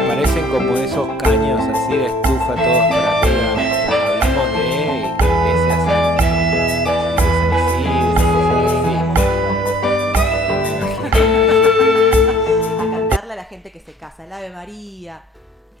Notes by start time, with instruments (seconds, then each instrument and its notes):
Already playing: nylon-string guitar C3 G3, charango E4 G4 C5 E5 G5, pan flute A4, violin A5
0.09 shaker
0.24 nylon-string guitar E4, charango E4 C5 E5 G5, pan flute G4, violin G5, bombo rim, bombo low, shaker
0.43 charango E4 C5 G5
0.58 nylon-string guitar G3, charango E4 G4 C5 E5 G5
0.75 shaker
0.91 nylon-string guitar E4, charango E4 C5 E5 G5, shaker
1.09 charango E4 C5 G5
1.25 nylon-string guitar A2, charango E4 A4 C5 E5 A5, bombo rim, bombo low, shaker
1.42 bombo rim
1.58 nylon-string guitar C4, charango E4 C5 E5 A5
1.74 charango E4 C5 A5, shaker
1.90 nylon-string guitar E4, charango E4 A4 C5 E5 A5
2.08 shaker
2.23 nylon-string guitar C4, charango E4 C5 E5 A5, bombo rim, bombo low, shaker
2.40 charango E4 C5 A5
2.56 nylon-string guitar E3, charango E4 A4 C5 E5 A5, pan flute E5, violin E6
2.74 shaker
2.89 nylon-string guitar C4, charango E4 C5 E5 A5, pan flute D5, violin D6, shaker
3.06 charango E4 C5 A5
3.22 nylon-string guitar A2, charango E4 A4 C5 E5 A5, pan flute C5, violin C6, bombo rim, bombo low, shaker
3.55 nylon-string guitar C4, charango E4 C5 E5 A5, pan flute E5, violin E6
3.71 charango E4 C5 A5, shaker
3.88 charango E4 A4 C5 E5 A5, nylon-string guitar E4, pan flute D5, violin D6
4.06 bombo rim, shaker
4.21 nylon-string guitar C4, charango E4 C5 E5 A5, pan flute C5, violin C6, bombo rim, bombo low, shaker
4.37 charango E4 C5 A5, bombo rim
4.54 nylon-string guitar E3, charango E4 A4 C5 E5 A5
4.71 shaker
4.87 nylon-string guitar C4, charango E4 C5 E5 A5, bombo rim
5.03 charango E4 C5 A5, bombo rim, shaker
5.19 nylon-string guitar E2, charango E4 G#4 B4 E5 G#5, pan flute B4, violin B5, bombo rim, bombo low, shaker
5.37 bombo rim
5.54 nylon-string guitar E3, charango E4 B4 E5 G#5
5.70 charango E4 B4 G#5, shaker
5.86 nylon-string guitar G#3, charango E4 G#4 B4 E5 G#5, pan flute D5, violin D6
6.04 shaker
6.19 nylon-string guitar E3, charango E4 B4 E5 G#5, pan flute E5, violin E6, bombo rim, bombo low, shaker
6.36 charango E4 B4 G#5
6.52 nylon-string guitar B2, charango E4 G#4 B4 E5 G#5
6.68 shaker
6.85 nylon-string guitar E3, charango E4 B4 E5 G#5, pan flute D5, violin D6, shaker
7.01 charango E4 B4 G#5
7.18 nylon-string guitar E2, charango E4 G#4 B4 E5 G#5, pan flute B4, violin B5, bombo rim, bombo low, shaker
7.34 bombo rim
7.50 nylon-string guitar E3, charango E4 B4 E5 G#5, pan flute B4, violin B5
7.67 charango E4 B4 G#5, shaker
7.84 nylon-string guitar G#3, charango E4 G#4 B4 E5 G#5, pan flute G#4, violin G#5
8.01 shaker
8.16 nylon-string guitar E3, charango E4 B4 E5 G#5, pan flute G#4, violin G#5, bombo rim, bombo low, shaker
8.33 charango E4 B4 G#5
8.49 nylon-string guitar B2, charango E4 G#4 B4 E5 G#5
8.68 shaker
8.82 nylon-string guitar E3, charango E4 B4 E5 G#5, shaker
8.99 charango E4 B4 G#5
9.16 nylon-string guitar G2, charango G4 B4 D5 G5 B5, pan flute B4, violin B5, bombo rim, bombo low, shaker
9.32 bombo rim
9.49 nylon-string guitar G3, charango B4 D5 G5 B5
9.66 charango B4 D5 B5, shaker
9.81 nylon-string guitar B3, charango G4 B4 D5 G5 B5, pan flute D5, violin D6
9.99 shaker
10.14 nylon-string guitar G3, charango B4 D5 G5 B5, pan flute E5, violin E6, bombo rim, bombo low, shaker
10.32 charango B4 D5 B5
10.48 nylon-string guitar D3, charango G4 B4 D5 G5 B5
10.65 shaker
10.81 nylon-string guitar G3, charango B4 D5 G5 B5, shaker
10.98 charango B4 D5 B5
11.13 nylon-string guitar A2, charango E4 A4 C5 E5 A5, pan flute A4, violin A5, bombo rim, bombo low, shaker
11.30 bombo rim
11.47 nylon-string guitar A3, charango E4 A4 E5 A5
11.63 charango E4 A4 A5, shaker
11.79 nylon-string guitar C4, charango E4 A4 C5 E5 A5, bombo rim, shaker
11.96 bombo rim, shaker
12.13 nylon-string guitar A3, charango E4 A4 E5 A5, bombo rim, bombo low, shaker
12.29 charango E4 A4 A5
12.46 nylon-string guitar E3, charango E4 A4 C5 E5 A5
12.62 shaker
12.78 nylon-string guitar A3, charango E4 A4 E5 A5, bombo rim, shaker
12.95 charango E4 A4 A5
13.11 nylon-string guitar C3, charango E4 G4 C5 E5 G5, pan flute G4, violin G4, bombo rim, bombo low, shaker